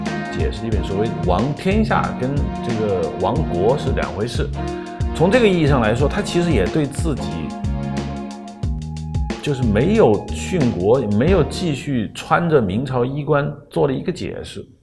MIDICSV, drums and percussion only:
0, 0, Header, 1, 2, 480
1, 0, Start_track
1, 0, Key_signature, -6, "minor"
1, 0, Tempo, 659341
1, 526, Time_signature, 4, 2, 24, 8
1, 10019, End_track
2, 0, Start_track
2, 0, Title_t, "Drums"
2, 40, Note_on_c, 9, 42, 103
2, 47, Note_on_c, 9, 38, 116
2, 113, Note_off_c, 9, 42, 0
2, 120, Note_off_c, 9, 38, 0
2, 184, Note_on_c, 9, 42, 44
2, 257, Note_off_c, 9, 42, 0
2, 287, Note_on_c, 9, 36, 86
2, 288, Note_on_c, 9, 42, 87
2, 360, Note_off_c, 9, 36, 0
2, 360, Note_off_c, 9, 42, 0
2, 411, Note_on_c, 9, 42, 53
2, 484, Note_off_c, 9, 42, 0
2, 525, Note_on_c, 9, 36, 110
2, 525, Note_on_c, 9, 42, 82
2, 597, Note_off_c, 9, 36, 0
2, 597, Note_off_c, 9, 42, 0
2, 659, Note_on_c, 9, 42, 50
2, 732, Note_off_c, 9, 42, 0
2, 768, Note_on_c, 9, 42, 67
2, 841, Note_off_c, 9, 42, 0
2, 897, Note_on_c, 9, 42, 53
2, 900, Note_on_c, 9, 36, 97
2, 970, Note_off_c, 9, 42, 0
2, 973, Note_off_c, 9, 36, 0
2, 1010, Note_on_c, 9, 38, 114
2, 1010, Note_on_c, 9, 42, 88
2, 1083, Note_off_c, 9, 38, 0
2, 1083, Note_off_c, 9, 42, 0
2, 1142, Note_on_c, 9, 42, 51
2, 1214, Note_off_c, 9, 42, 0
2, 1245, Note_on_c, 9, 36, 96
2, 1246, Note_on_c, 9, 42, 70
2, 1318, Note_off_c, 9, 36, 0
2, 1319, Note_off_c, 9, 42, 0
2, 1379, Note_on_c, 9, 42, 48
2, 1452, Note_off_c, 9, 42, 0
2, 1483, Note_on_c, 9, 42, 86
2, 1556, Note_off_c, 9, 42, 0
2, 1620, Note_on_c, 9, 42, 55
2, 1693, Note_off_c, 9, 42, 0
2, 1722, Note_on_c, 9, 36, 106
2, 1724, Note_on_c, 9, 42, 69
2, 1794, Note_off_c, 9, 36, 0
2, 1797, Note_off_c, 9, 42, 0
2, 1859, Note_on_c, 9, 42, 45
2, 1932, Note_off_c, 9, 42, 0
2, 1960, Note_on_c, 9, 42, 101
2, 1966, Note_on_c, 9, 38, 115
2, 2032, Note_off_c, 9, 42, 0
2, 2039, Note_off_c, 9, 38, 0
2, 2103, Note_on_c, 9, 42, 43
2, 2176, Note_off_c, 9, 42, 0
2, 2207, Note_on_c, 9, 42, 88
2, 2280, Note_off_c, 9, 42, 0
2, 2331, Note_on_c, 9, 42, 52
2, 2404, Note_off_c, 9, 42, 0
2, 2444, Note_on_c, 9, 36, 110
2, 2444, Note_on_c, 9, 42, 82
2, 2517, Note_off_c, 9, 36, 0
2, 2517, Note_off_c, 9, 42, 0
2, 2579, Note_on_c, 9, 42, 52
2, 2652, Note_off_c, 9, 42, 0
2, 2688, Note_on_c, 9, 42, 68
2, 2761, Note_off_c, 9, 42, 0
2, 2817, Note_on_c, 9, 42, 53
2, 2820, Note_on_c, 9, 36, 104
2, 2890, Note_off_c, 9, 42, 0
2, 2893, Note_off_c, 9, 36, 0
2, 2930, Note_on_c, 9, 42, 92
2, 2931, Note_on_c, 9, 38, 121
2, 3003, Note_off_c, 9, 38, 0
2, 3003, Note_off_c, 9, 42, 0
2, 3062, Note_on_c, 9, 42, 49
2, 3134, Note_off_c, 9, 42, 0
2, 3166, Note_on_c, 9, 36, 95
2, 3167, Note_on_c, 9, 38, 39
2, 3167, Note_on_c, 9, 42, 69
2, 3239, Note_off_c, 9, 36, 0
2, 3240, Note_off_c, 9, 38, 0
2, 3240, Note_off_c, 9, 42, 0
2, 3300, Note_on_c, 9, 42, 48
2, 3372, Note_off_c, 9, 42, 0
2, 3404, Note_on_c, 9, 42, 88
2, 3476, Note_off_c, 9, 42, 0
2, 3541, Note_on_c, 9, 42, 55
2, 3614, Note_off_c, 9, 42, 0
2, 3642, Note_on_c, 9, 36, 105
2, 3646, Note_on_c, 9, 42, 71
2, 3715, Note_off_c, 9, 36, 0
2, 3718, Note_off_c, 9, 42, 0
2, 3781, Note_on_c, 9, 42, 45
2, 3853, Note_off_c, 9, 42, 0
2, 3881, Note_on_c, 9, 42, 102
2, 3887, Note_on_c, 9, 38, 114
2, 3953, Note_off_c, 9, 42, 0
2, 3960, Note_off_c, 9, 38, 0
2, 4024, Note_on_c, 9, 42, 44
2, 4097, Note_off_c, 9, 42, 0
2, 4127, Note_on_c, 9, 36, 86
2, 4129, Note_on_c, 9, 42, 87
2, 4200, Note_off_c, 9, 36, 0
2, 4202, Note_off_c, 9, 42, 0
2, 4252, Note_on_c, 9, 42, 53
2, 4325, Note_off_c, 9, 42, 0
2, 4365, Note_on_c, 9, 36, 114
2, 4365, Note_on_c, 9, 42, 83
2, 4438, Note_off_c, 9, 36, 0
2, 4438, Note_off_c, 9, 42, 0
2, 4500, Note_on_c, 9, 42, 52
2, 4573, Note_off_c, 9, 42, 0
2, 4608, Note_on_c, 9, 42, 69
2, 4681, Note_off_c, 9, 42, 0
2, 4738, Note_on_c, 9, 42, 52
2, 4740, Note_on_c, 9, 36, 101
2, 4810, Note_off_c, 9, 42, 0
2, 4813, Note_off_c, 9, 36, 0
2, 4851, Note_on_c, 9, 38, 117
2, 4851, Note_on_c, 9, 42, 94
2, 4923, Note_off_c, 9, 38, 0
2, 4923, Note_off_c, 9, 42, 0
2, 4982, Note_on_c, 9, 42, 50
2, 5055, Note_off_c, 9, 42, 0
2, 5086, Note_on_c, 9, 36, 101
2, 5087, Note_on_c, 9, 42, 70
2, 5159, Note_off_c, 9, 36, 0
2, 5159, Note_off_c, 9, 42, 0
2, 5219, Note_on_c, 9, 42, 49
2, 5292, Note_off_c, 9, 42, 0
2, 5323, Note_on_c, 9, 42, 89
2, 5396, Note_off_c, 9, 42, 0
2, 5460, Note_on_c, 9, 42, 57
2, 5533, Note_off_c, 9, 42, 0
2, 5562, Note_on_c, 9, 36, 107
2, 5565, Note_on_c, 9, 42, 73
2, 5635, Note_off_c, 9, 36, 0
2, 5637, Note_off_c, 9, 42, 0
2, 5700, Note_on_c, 9, 42, 45
2, 5773, Note_off_c, 9, 42, 0
2, 5800, Note_on_c, 9, 42, 105
2, 5806, Note_on_c, 9, 38, 113
2, 5872, Note_off_c, 9, 42, 0
2, 5879, Note_off_c, 9, 38, 0
2, 5943, Note_on_c, 9, 42, 43
2, 6016, Note_off_c, 9, 42, 0
2, 6047, Note_on_c, 9, 42, 89
2, 6120, Note_off_c, 9, 42, 0
2, 6171, Note_on_c, 9, 42, 53
2, 6243, Note_off_c, 9, 42, 0
2, 6284, Note_on_c, 9, 36, 116
2, 6284, Note_on_c, 9, 42, 86
2, 6356, Note_off_c, 9, 42, 0
2, 6357, Note_off_c, 9, 36, 0
2, 6419, Note_on_c, 9, 42, 53
2, 6492, Note_off_c, 9, 42, 0
2, 6527, Note_on_c, 9, 42, 73
2, 6600, Note_off_c, 9, 42, 0
2, 6657, Note_on_c, 9, 42, 53
2, 6660, Note_on_c, 9, 36, 100
2, 6730, Note_off_c, 9, 42, 0
2, 6733, Note_off_c, 9, 36, 0
2, 6771, Note_on_c, 9, 38, 119
2, 6771, Note_on_c, 9, 42, 96
2, 6843, Note_off_c, 9, 38, 0
2, 6843, Note_off_c, 9, 42, 0
2, 6903, Note_on_c, 9, 42, 50
2, 6975, Note_off_c, 9, 42, 0
2, 7006, Note_on_c, 9, 36, 96
2, 7006, Note_on_c, 9, 42, 70
2, 7007, Note_on_c, 9, 38, 39
2, 7078, Note_off_c, 9, 36, 0
2, 7079, Note_off_c, 9, 42, 0
2, 7080, Note_off_c, 9, 38, 0
2, 7139, Note_on_c, 9, 42, 51
2, 7211, Note_off_c, 9, 42, 0
2, 7244, Note_on_c, 9, 42, 89
2, 7316, Note_off_c, 9, 42, 0
2, 7381, Note_on_c, 9, 42, 55
2, 7453, Note_off_c, 9, 42, 0
2, 7485, Note_on_c, 9, 42, 73
2, 7558, Note_off_c, 9, 42, 0
2, 7620, Note_on_c, 9, 42, 46
2, 7693, Note_off_c, 9, 42, 0
2, 7720, Note_on_c, 9, 42, 102
2, 7726, Note_on_c, 9, 38, 114
2, 7793, Note_off_c, 9, 42, 0
2, 7799, Note_off_c, 9, 38, 0
2, 7863, Note_on_c, 9, 42, 44
2, 7936, Note_off_c, 9, 42, 0
2, 7968, Note_on_c, 9, 42, 88
2, 8040, Note_off_c, 9, 42, 0
2, 8091, Note_on_c, 9, 42, 51
2, 8164, Note_off_c, 9, 42, 0
2, 8206, Note_on_c, 9, 36, 108
2, 8211, Note_on_c, 9, 38, 86
2, 8278, Note_off_c, 9, 36, 0
2, 8284, Note_off_c, 9, 38, 0
2, 10019, End_track
0, 0, End_of_file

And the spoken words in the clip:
解释一遍，所谓亡天下跟这个亡国是两回事。从这个意义上来说，他其实也对自己就是没有殉国、没有继续穿着明朝衣冠做了一个解释。